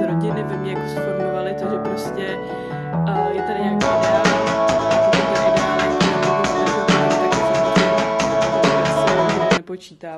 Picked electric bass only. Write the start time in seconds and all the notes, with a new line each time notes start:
0.29 D2
2.05 B1
2.93 E2
3.81 A1
4.25 A1
4.69 A1
5.13 C#2
5.57 D2
6.01 D2
6.44 C#2
6.89 D3
7.33 C#2
7.76 C#2
8.20 C#2
8.64 D2
9.08 E2
9.51 E2